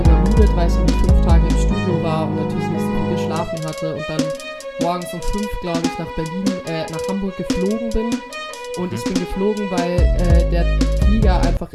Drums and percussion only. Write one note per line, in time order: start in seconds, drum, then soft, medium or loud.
0.05 kick loud
0.05 closed hi-hat medium
0.26 cross-stick medium
0.26 closed hi-hat medium
0.31 closed hi-hat medium
0.37 kick medium
0.37 closed hi-hat medium
0.42 closed hi-hat medium
0.47 closed hi-hat medium
0.88 snare loud
0.88 closed hi-hat soft
0.93 closed hi-hat soft
0.99 closed hi-hat medium
1.04 closed hi-hat medium
1.09 kick loud
1.09 closed hi-hat medium
1.29 kick loud
1.29 closed hi-hat medium
1.50 snare medium
1.50 closed hi-hat medium
3.36 closed hi-hat medium
3.57 closed hi-hat medium
3.62 closed hi-hat medium
3.68 closed hi-hat medium
3.73 closed hi-hat medium
3.78 closed hi-hat medium
4.19 snare loud
4.19 closed hi-hat soft
4.25 closed hi-hat soft
4.30 closed hi-hat soft
4.35 closed hi-hat soft
4.40 closed hi-hat medium
4.60 closed hi-hat medium
4.81 snare medium
4.81 closed hi-hat medium
5.02 closed hi-hat medium
5.22 closed hi-hat medium
5.22 open hi-hat medium
5.28 closed hi-hat medium
5.33 closed hi-hat medium
5.38 closed hi-hat medium
5.43 closed hi-hat medium
5.75 snare medium
5.84 snare loud
5.84 closed hi-hat medium
6.26 closed hi-hat medium
6.46 snare loud
6.46 closed hi-hat medium
6.67 closed hi-hat medium
6.88 closed hi-hat medium
6.93 closed hi-hat medium
6.99 closed hi-hat medium
7.04 closed hi-hat medium
7.09 closed hi-hat medium
7.50 snare loud
7.50 closed hi-hat soft
7.55 closed hi-hat soft
7.61 closed hi-hat soft
7.66 closed hi-hat soft
7.71 closed hi-hat loud
7.91 closed hi-hat medium
8.12 snare medium
8.12 closed hi-hat medium
8.33 closed hi-hat medium
8.53 closed hi-hat medium
8.53 open hi-hat medium
8.64 closed hi-hat soft
8.74 closed hi-hat medium
9.06 snare medium
9.15 snare loud
9.15 closed hi-hat medium
9.57 closed hi-hat medium
9.78 snare medium
9.78 closed hi-hat medium
9.98 kick loud
9.98 closed hi-hat medium
10.19 closed hi-hat medium
10.25 closed hi-hat medium
10.30 kick medium
10.30 closed hi-hat medium
10.35 closed hi-hat medium
10.40 closed hi-hat medium
10.81 snare loud
10.81 closed hi-hat soft
10.87 closed hi-hat soft
10.92 closed hi-hat soft
10.97 closed hi-hat soft
11.02 kick loud
11.02 closed hi-hat loud
11.22 kick medium
11.22 closed hi-hat medium
11.43 snare loud
11.43 closed hi-hat medium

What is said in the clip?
übermüdet, weil ich irgendwie fünf Tage im Studio war und natürlich nicht so viel geschlafen hatte und dann morgens um fünf, glaube ich, nach Berlin, äh, nach Hamburg geflogen bin. Und mhm. ich bin geflogen, weil äh, der Flieger einfach